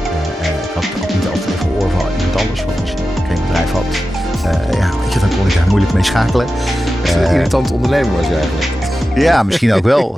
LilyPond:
<<
  \new Staff \with { instrumentName = "Synth pluck" } { \time 4/4 \key bes \major \tempo 4 = 154 f''8. r16 ees''8. r8. ees''8. d''8. | f''8. r16 ees''8. r8. ees''8. ees''8. | a''8. r16 g''8. r8. g''8. g''8. | bes''8. r16 a''8. r8. a''8. a''8. |
a''8. r16 g''8. r8. a''8. g''8. | g''8. r16 f''8. r8. f''8. f''8. | }
  \new Staff \with { instrumentName = "Supersaw synth" } { \time 4/4 \key bes \major <ees' g' a' d'' f''>8 <ees' g' a' d'' g''>8. <ees' g' a' d'' g''>8. <ees' g' a' d'' f''>16 r8 <ees' g' a' d'' f''>8 r16 <ees' g' a' d'' f''>8 | <ees' f' a' c'' f''>8 <ees' f' a' c'' g''>8. <ees' f' a' c'' g''>8. <ees' f' a' c'' f''>16 r8 <ees' f' a' c'' f''>8 r16 <ees' f' a' c'' f''>8 | <ees' f' a' c'' f''>8 <ees' f' a' c'' g''>8. <ees' f' a' c'' g''>8. <ees' f' a' c'' f''>16 r8 <ees' f' a' c'' f''>8 r16 <d' f' a' bes' f''>8 | <d' f' a' bes' f''>8 <d' f' a' bes' g''>8. <d' f' a' bes' g''>8. <d' f' a' bes' f''>16 r8 <d' f' a' bes' f''>8 r16 <d' f' a' bes' f''>8 |
<d' f' a' bes' f''>8 <d' f' a' bes' g''>8. <d' f' a' bes' g''>8. <d' f' a' bes' f''>16 r4 <d' f' a' bes' a''>16 r8 | <ees' g' bes' c'' g''>8 <ees' g' bes' c'' a''>8. <ees' g' bes' c'' a''>8. <ees' g' bes' c'' g''>16 r8 <ees' g' bes' c'' g''>8 r16 <ees' g' bes' c'' g''>8 | }
  \new Staff \with { instrumentName = "Felt piano" } { \time 4/4 \key bes \major <a d' f' g'>2~ <a d' f' g'>8 <a d' f' g'>4. | <g a c' ees'>2. <g a c' ees'>4 | <g a c' ees'>2. <a c' d' f'>4 | <a c' d' f'>2. <a c' d' f'>4 |
<a c' d' f'>2~ <a c' d' f'>8 <a c' d' f'>4. | <bes d' ees' g'>2. <bes d' ees' g'>4 | }
  \new Staff \with { instrumentName = "Detuned saw bass" } { \clef bass \time 4/4 \key bes \major r1 | f,,1~ | f,,2.~ f,,8 bes,,8~ | bes,,1~ |
bes,,1 | c,1 | }
  \new DrumStaff \with { instrumentName = "Drums" } \drummode { \time 4/4 hh8 hh8 <hc hh>8 hh8 \tuplet 3/2 { <hc hh sn>16 r16 sn16 hh16 sn16 r16 <hh sn>16 r16 sn16 hh16 sn16 r16 } | <hh bd>8 hh8 hh8 <hh sn>8 <hc hh>8 hh8 <hh bd>8 hh8 | <hh bd>8 hh8 <hc hh>8 hh8 <hc hh>8 hh8 <hh bd>8 <hh bd>8 | <hh bd>8 hh8 hh8 <hh sn>8 <hc hh>8 hh8 <hh bd>8 hh8 |
<hh bd>8 hh8 <hc hh>8 <hh sn>8 <hc hh>8 <hh bd>8 <hh bd>8 <hh bd>8 | <hh bd>8 hh8 hh8 <hh sn>8 <hc hh>8 hh8 <hh bd>8 hh8 | }
>>